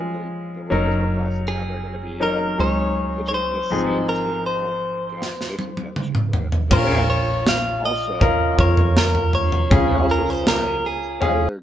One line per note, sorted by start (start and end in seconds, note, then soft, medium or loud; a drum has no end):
0.00 0.73 F3 medium
0.00 0.73 G#3 medium
0.00 0.71 C#4 medium
0.00 0.73 G#4 medium
0.70 2.55 F#1 medium
0.70 2.13 F#3 medium
0.70 2.13 C#4 medium
0.70 2.14 D#4 medium
0.70 2.14 A#4 medium
1.48 2.18 G#4 medium
2.20 2.56 F#3 medium
2.20 2.56 C#4 medium
2.20 2.57 D#4 medium
2.20 2.57 A#4 medium
2.20 2.60 A#4 medium
2.58 3.71 C#2 medium
2.58 3.65 F#3 medium
2.58 3.66 C#4 soft
2.58 3.66 D#4 medium
2.58 3.66 G#4 medium
2.58 3.27 C#5 medium
3.29 3.34 C#5 medium
3.34 4.09 C5 medium
3.70 5.17 G#1 medium
3.70 4.80 G#2 medium
3.70 5.13 F3 medium
3.70 5.14 C4 soft
3.70 5.14 D#4 medium
3.70 5.14 G#4 medium
4.09 4.46 A#4 medium
4.46 5.92 C5 medium
5.22 snare soft
5.41 snare soft
5.59 high tom medium
5.77 high tom soft
5.96 mid tom medium
6.15 mid tom medium
6.33 floor tom medium
6.52 floor tom medium
6.71 8.55 A#1 loud
6.71 7.80 A#2 medium
6.71 8.14 C#4 medium
6.71 8.14 F4 medium
6.71 8.14 A#4 medium
6.71 7.09 C#5 medium
6.71 kick loud
6.71 floor tom loud
6.71 crash loud
7.10 7.48 C#5 loud
7.47 7.85 F5 loud
7.47 snare loud
7.85 8.60 D#5 loud
8.20 8.56 C#4 medium
8.20 8.57 F4 medium
8.20 8.57 A#4 medium
8.20 kick medium
8.20 floor tom medium
8.58 9.67 F2 medium
8.58 9.65 C#4 medium
8.58 9.66 F4 medium
8.58 9.66 A#4 medium
8.58 8.97 C#5 medium
8.58 kick medium
8.77 floor tom medium
8.97 9.34 A#4 medium
8.97 snare loud
9.15 floor tom medium
9.33 10.05 C#5 medium
9.33 floor tom medium
9.52 floor tom medium
9.70 11.49 C#2 loud
9.70 10.80 C#3 medium
9.70 11.13 C#4 medium
9.70 11.14 F4 medium
9.70 11.14 G#4 medium
9.70 kick loud
9.70 floor tom loud
10.11 10.30 A#4 medium
10.30 10.48 C5 medium
10.47 10.86 A#4 medium
10.47 snare loud
10.86 11.49 G#4 medium
11.21 11.49 C#4 medium
11.21 11.49 F4 medium
11.21 11.49 G#4 medium
11.21 floor tom medium